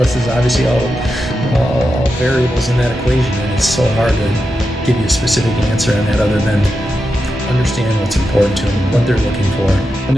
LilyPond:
<<
  \new Staff \with { instrumentName = "Lead electric guitar" } { \time 4/4 \key e \minor \tempo 4 = 118 dis''2. r4 | r4 b8. d'4 e'16 g'4 | fis'8 e'4 e'8 d'4 b8. r16 | c'4 e'8. g'4 fis'16 e'4 |
e'8. d'16 c'8. c'16 b4. r8 | }
  \new Staff \with { instrumentName = "Overdriven electric guitar" } { \time 4/4 \key e \minor <b, dis a b fis'>8 <a b fis'>8 <dis a b fis'>8 <a b fis'>8 <b, dis a b fis'>8 <a b fis'>8 <dis a b fis'>8 <a b fis'>8 | <e, b, e g b e'>4 <e g b e'>8 <e g b e'>8 <e g b e'>8 <e g b e'>4 <e g b e'>8 | <e, b, e g b e'>4 <e g b e'>8 <e g b e'>8 <e g b e'>8 <e g b e'>4 <e g b e'>8 | <c e g c' e'>4 <e g c' e'>8 <g c' e'>8 <e g c' e'>8 <g c' e'>4 <g c' e'>8 |
<c e g c' e'>4 <e g c' e'>8 <g c' e'>8 <e g c' e'>8 <g c' e'>4 <g c' e'>8 | }
  \new Staff \with { instrumentName = "Overdriven electric guitar" } { \time 4/4 \key e \minor <b, dis fis b dis' a'>1 | <e g b e'>4 <e g b e'>4 <e g b e'>8 <g b e'>4 <g b e'>8 | <e g b e'>4 <e g b e'>4 <e g b e'>8 <g b e'>4 <g b e'>8 | <c e g c' e'>4 <e g c' e'>4 <c e g c' e'>8 <g c' e'>4 <g c' e'>8 |
<c e g c' e'>4 <e g c' e'>4 <c e g c' e'>8 <g c' e'>4 <g c' e'>8 | }
  \new Staff \with { instrumentName = "Twelve-string acoustic guitar" } { \time 4/4 \key e \minor fis8 fis8 a8 fis'8 a8 dis'8 fis'8 a8 | r1 | r1 | r1 |
r1 | }
  \new Staff \with { instrumentName = "Picked electric bass" } { \clef bass \time 4/4 \key e \minor b,,8 b,,8 b,,4 b,,8 a,8 dis,4 | e,,8 e,,8 b,,8 e,,8 e,,8 e,,8 e,,8 d,8 | e,,8 e,,8 e,,8 e,,8 e,,4 e,,8 e,,8 | c,8 c,8 g,8 c,8 c,8 c,8 c,8 a,8 |
c,8 c,8 c,8 c,8 c,4 c,8 c,8 | }
  \new DrumStaff \with { instrumentName = "Drums" } \drummode { \time 4/4 <hh bd>16 <hh sn>16 hh16 hh16 <hh bd sn>16 hh16 hh8 <bd sn>8 tommh16 tommh16 <bd toml>8 tomfh16 tomfh16 | <cymc bd>16 sn16 hh8 <hh bd sn>8 hh8 <hh bd>8 hh8 <hh bd sn>8 hh8 | <hh bd>8 hh8 <hh bd sn>8 hh8 <hh bd>8 hh8 <hh bd sn>8 hh8 | <hh bd>8 hh8 <hh bd sn>8 hh8 <hh bd>8 hh8 <hh bd sn>8 hh8 |
<hh bd>8 hh8 <hh bd sn>8 hh8 <hh bd>8 hh8 <hh bd sn>8 hh8 | }
>>